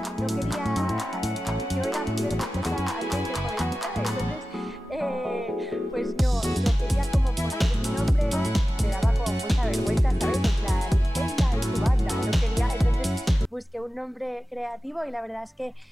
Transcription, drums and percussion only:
0.05 clap medium
0.05 closed hi-hat medium
0.18 closed hi-hat soft
0.29 open hi-hat loud
0.42 closed hi-hat medium
0.52 clap medium
0.52 closed hi-hat medium
0.66 closed hi-hat soft
0.76 open hi-hat loud
0.89 closed hi-hat medium
1.00 clap medium
1.00 closed hi-hat medium
1.13 closed hi-hat soft
1.23 open hi-hat loud
1.36 closed hi-hat medium
1.47 clap medium
1.47 closed hi-hat medium
1.60 closed hi-hat soft
1.70 open hi-hat loud
1.84 closed hi-hat medium
1.94 clap medium
1.94 closed hi-hat medium
2.07 closed hi-hat soft
2.18 open hi-hat loud
2.31 closed hi-hat medium
2.41 clap medium
2.41 closed hi-hat medium
2.54 closed hi-hat soft
2.65 clap medium
2.65 open hi-hat loud
2.78 closed hi-hat soft
2.88 clap medium
2.88 closed hi-hat medium
3.01 closed hi-hat soft
3.12 clap medium
3.12 open hi-hat loud
3.25 closed hi-hat soft
3.35 clap medium
3.35 closed hi-hat medium
3.49 closed hi-hat soft
3.59 clap medium
3.59 open hi-hat loud
3.72 closed hi-hat medium
3.83 clap medium
3.83 closed hi-hat medium
3.96 closed hi-hat soft
4.06 clap medium
4.06 open hi-hat loud
4.19 closed hi-hat medium
6.19 kick loud
6.19 closed hi-hat medium
6.19 ride medium
6.19 crash loud
6.19 cabasa soft
6.32 closed hi-hat soft
6.43 open hi-hat loud
6.43 ride medium
6.43 cabasa medium
6.56 closed hi-hat medium
6.56 cabasa soft
6.66 kick loud
6.66 snare loud
6.66 closed hi-hat medium
6.66 ride medium
6.66 cabasa soft
6.80 closed hi-hat soft
6.90 kick medium
6.90 open hi-hat loud
6.90 ride medium
6.90 cabasa medium
7.03 closed hi-hat medium
7.03 cabasa soft
7.13 kick loud
7.13 closed hi-hat medium
7.13 ride medium
7.13 cabasa soft
7.27 closed hi-hat soft
7.37 open hi-hat loud
7.37 ride medium
7.37 cabasa medium
7.50 closed hi-hat medium
7.50 cabasa soft
7.60 kick loud
7.60 snare loud
7.60 closed hi-hat medium
7.60 ride medium
7.60 cabasa soft
7.74 closed hi-hat soft
7.84 open hi-hat loud
7.84 ride medium
7.84 cabasa medium
7.97 closed hi-hat medium
7.97 cabasa soft
8.08 kick loud
8.08 closed hi-hat medium
8.08 ride medium
8.08 cabasa soft
8.21 closed hi-hat soft
8.31 open hi-hat loud
8.31 ride medium
8.31 cabasa medium
8.45 closed hi-hat medium
8.45 cabasa soft
8.55 kick loud
8.55 snare loud
8.55 closed hi-hat medium
8.55 ride medium
8.55 cabasa soft
8.68 closed hi-hat soft
8.79 kick medium
8.79 open hi-hat loud
8.79 ride medium
8.79 cabasa medium
8.92 closed hi-hat medium
8.92 cabasa soft
9.03 kick loud
9.03 closed hi-hat medium
9.03 ride medium
9.03 cabasa soft
9.16 closed hi-hat soft
9.26 open hi-hat loud
9.26 ride medium
9.26 cabasa medium
9.39 closed hi-hat medium
9.39 cabasa soft
9.50 kick loud
9.50 snare loud
9.50 closed hi-hat medium
9.50 ride medium
9.50 cabasa soft
9.63 closed hi-hat soft
9.74 open hi-hat loud
9.74 ride medium
9.74 cabasa medium
9.87 closed hi-hat medium
9.87 cabasa soft
9.97 kick loud
9.97 closed hi-hat medium
9.97 ride medium
9.97 cabasa soft
10.10 closed hi-hat soft
10.21 open hi-hat loud
10.21 ride medium
10.21 cabasa medium
10.34 closed hi-hat medium
10.34 cabasa soft
10.44 kick loud
10.44 snare loud
10.44 closed hi-hat medium
10.44 ride medium
10.44 cabasa soft
10.57 closed hi-hat soft
10.68 kick medium
10.68 open hi-hat loud
10.68 ride medium
10.68 cabasa medium
10.81 closed hi-hat medium
10.81 cabasa soft
10.92 kick loud
10.92 closed hi-hat medium
10.92 ride medium
10.92 cabasa soft
11.05 closed hi-hat soft
11.15 open hi-hat loud
11.15 ride medium
11.15 cabasa medium
11.28 closed hi-hat medium
11.28 cabasa soft
11.38 kick loud
11.38 snare loud
11.38 closed hi-hat medium
11.38 ride medium
11.38 cabasa soft
11.52 closed hi-hat soft
11.62 open hi-hat loud
11.62 ride medium
11.62 cabasa medium
11.75 closed hi-hat medium
11.75 cabasa soft
11.86 kick loud
11.86 closed hi-hat medium
11.86 ride medium
11.86 cabasa soft
11.99 closed hi-hat soft
12.09 open hi-hat loud
12.09 ride medium
12.09 cabasa medium
12.23 closed hi-hat medium
12.23 cabasa soft
12.33 kick loud
12.33 snare loud
12.33 closed hi-hat medium
12.33 ride medium
12.33 cabasa soft
12.46 closed hi-hat soft
12.57 kick medium
12.57 open hi-hat loud
12.57 ride medium
12.57 cabasa medium
12.70 closed hi-hat medium
12.70 cabasa soft
12.80 kick loud
12.80 closed hi-hat medium
12.80 ride medium
12.80 cabasa soft
12.94 closed hi-hat soft
13.04 open hi-hat loud
13.04 ride medium
13.04 cabasa medium
13.17 closed hi-hat medium
13.17 cabasa soft
13.27 kick loud
13.27 snare loud
13.27 closed hi-hat medium
13.27 ride medium
13.27 cabasa soft
13.41 closed hi-hat soft

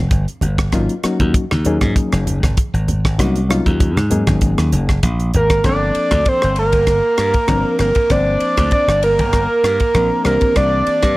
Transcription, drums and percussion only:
0.11 kick loud
0.11 closed hi-hat medium
0.28 closed hi-hat soft
0.41 closed hi-hat medium
0.41 low conga medium
0.58 kick medium
0.58 cross-stick medium
0.58 closed hi-hat soft
0.72 kick medium
0.72 cross-stick medium
0.72 closed hi-hat medium
0.89 closed hi-hat soft
1.03 cross-stick medium
1.03 closed hi-hat medium
1.20 kick medium
1.20 closed hi-hat soft
1.20 high conga medium
1.34 kick loud
1.34 closed hi-hat medium
1.51 cross-stick medium
1.51 high conga medium
1.65 closed hi-hat medium
1.65 low conga medium
1.81 kick medium
1.81 cross-stick medium
1.81 closed hi-hat soft
1.81 low conga medium
1.96 kick medium
1.96 closed hi-hat medium
2.12 cross-stick medium
2.12 closed hi-hat soft
2.27 closed hi-hat medium
2.27 high conga medium
2.43 kick medium
2.43 cross-stick medium
2.43 closed hi-hat soft
2.43 high conga medium
2.57 kick loud
2.57 closed hi-hat medium
2.75 closed hi-hat soft
2.88 closed hi-hat medium
2.88 low conga medium
3.05 kick medium
3.05 cross-stick medium
3.19 kick medium
3.19 cross-stick medium
3.19 closed hi-hat medium
3.36 closed hi-hat soft
3.50 cross-stick medium
3.50 closed hi-hat medium
3.66 kick medium
3.66 closed hi-hat soft
3.80 kick loud
3.80 closed hi-hat medium
3.97 cross-stick medium
3.97 closed hi-hat soft
3.97 high conga medium
4.11 closed hi-hat medium
4.11 low conga medium
4.27 kick medium
4.27 cross-stick medium
4.27 closed hi-hat soft
4.27 low conga medium
4.41 kick medium
4.41 closed hi-hat medium
4.58 cross-stick medium
4.58 closed hi-hat soft
4.72 closed hi-hat medium
4.72 high conga medium
4.89 kick medium
4.89 cross-stick medium
5.03 kick loud
5.03 closed hi-hat medium
5.20 closed hi-hat soft
5.34 closed hi-hat medium
5.34 low conga medium
5.50 kick medium
5.50 cross-stick medium
5.50 closed hi-hat soft
5.64 kick medium
5.64 cross-stick medium
5.64 ride medium
5.95 ride medium
6.11 kick medium
6.11 cross-stick medium
6.11 ride medium
6.25 kick loud
6.25 ride medium
6.42 cross-stick medium
6.56 ride medium
6.73 kick medium
6.73 ride medium
6.87 kick medium
6.87 cross-stick medium
6.87 ride medium
7.18 cross-stick medium
7.18 ride medium
7.34 kick medium
7.34 ride medium
7.48 kick medium
7.48 cross-stick medium
7.48 ride medium
7.79 cross-stick medium
7.79 ride medium
7.95 kick medium
7.95 ride medium
8.10 kick medium
8.10 cross-stick medium
8.10 ride medium
8.40 ride medium
8.57 kick medium
8.57 cross-stick medium
8.57 ride medium
8.71 kick medium
8.71 ride medium
8.89 cross-stick medium
9.03 ride medium
9.19 kick medium
9.19 ride medium
9.33 kick medium
9.33 cross-stick medium
9.33 ride medium
9.64 cross-stick medium
9.64 ride medium
9.80 kick medium
9.80 ride soft
9.94 kick medium
9.94 cross-stick medium
9.94 ride medium
10.25 cross-stick medium
10.25 ride medium
10.41 kick medium
10.41 ride medium
10.56 kick medium
10.56 cross-stick medium
10.56 ride medium
10.87 ride medium
11.02 kick medium
11.02 cross-stick medium
11.02 ride medium

